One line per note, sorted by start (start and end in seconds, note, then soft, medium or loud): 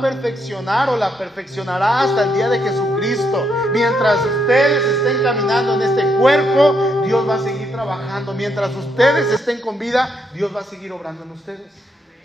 0.00 1.25 C3 soft
0.00 0.33 C4 medium
1.42 9.37 C3 soft
2.00 2.98 G4 medium
2.97 3.15 G#4 medium
3.16 3.38 G4 medium
3.36 3.52 G#4 medium
3.50 3.66 A#4 medium
3.64 3.79 G#4 medium
3.77 3.93 A#4 medium
3.92 4.08 C5 medium
4.07 4.27 A#4 medium
4.25 5.31 G#4 medium
5.31 5.44 G#4 medium
5.44 7.74 G4 medium
8.97 9.19 A#4 medium
9.17 9.36 G#4 medium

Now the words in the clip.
perfeccionar o la perfeccionará hasta el día de Jesucristo. Mientras ustedes estén caminando en este cuerpo, Dios va a seguir trabajando. Mientras ustedes estén con vida, Dios va a seguir obrando en ustedes.